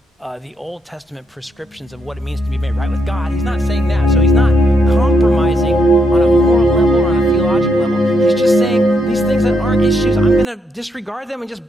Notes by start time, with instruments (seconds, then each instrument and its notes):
1.08 synth drone C#2, ambient pad G#3
1.90 ambient pad C#4
2.79 ambient pad F4
3.13 ambient pad C5
8.25 synth drone G#1
8.81 ambient pad D#4
9.29 ambient pad G4